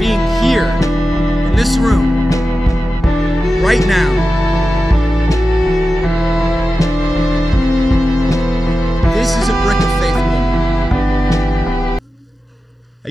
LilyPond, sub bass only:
\new Staff \with { instrumentName = "Sub bass" } { \clef bass \time 4/4 \key e \minor \tempo 4 = 80 e,,8. e,,8. e,,4 e,,4. | e,,8. fis,,4.~ fis,,16 a,,4 d,,8 | e,,8. e,,8. e,,4 e,,4. | e,,8. fis,,4.~ fis,,16 g,,4 d,,8 | }